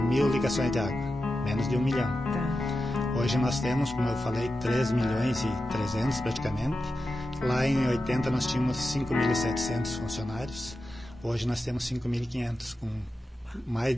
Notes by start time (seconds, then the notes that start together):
Already playing: E3 G#3 B3
0.21 G#3
0.55 E3
0.89 C#3
1.23 G#3
1.57 C#3
1.92 B3
2.26 G#3
2.60 C#3
2.94 G#3
3.29 C#3
3.63 B2
3.98 F#3
4.33 B2
4.67 A3
5.01 F#3
5.36 B2
5.70 F#3
6.04 B2
6.38 D3
6.72 F#3
7.07 D3
7.41 A3
7.76 F#3
8.10 D3
8.44 F#3
8.78 D3
9.12 E3 G#3 B3 D#4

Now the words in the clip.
mil ligações de água, menos de um milhão. Tá. Hoje nós temos, como eu falei, 3 milhões e 300 praticamente. Lá em 80 nós tínhamos 5.700 funcionários. Hoje nós temos 5.500, com mais